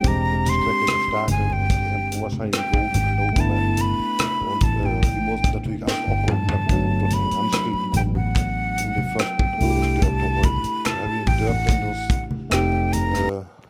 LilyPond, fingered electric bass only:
\new Staff \with { instrumentName = "Fingered electric bass" } { \clef bass \time 4/4 \key g \major \tempo 4 = 72 e,,8. r8. g,,4. r8 gis,,8 | g,,8. r8. a,,4. r16 g,,16 g,8 | g,,8. r8. a,,4. r8 c,8 | c,8. r8. a,,4. f,,4 | }